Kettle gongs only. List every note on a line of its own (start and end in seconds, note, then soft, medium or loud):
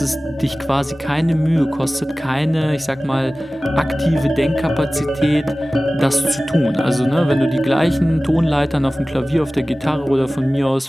0.00 2.59 C#2 medium
0.00 1.00 C#4 medium
1.03 1.11 D4 soft
1.56 3.08 C#4 medium
2.08 2.16 D4 soft
2.60 4.13 C#3 medium
3.11 3.19 D4 soft
3.63 5.17 C#4 medium
3.68 6.76 C#2 loud
4.17 4.25 D4 soft
5.22 5.30 D4 soft
5.74 7.26 C#4 medium
6.79 8.30 C#3 medium
7.31 7.39 D4 soft
7.82 9.30 C#4 medium
7.88 10.69 C#2 loud
8.34 8.42 D4 soft
9.35 9.43 D4 soft
9.83 10.69 C#4 medium
10.30 10.38 D4 soft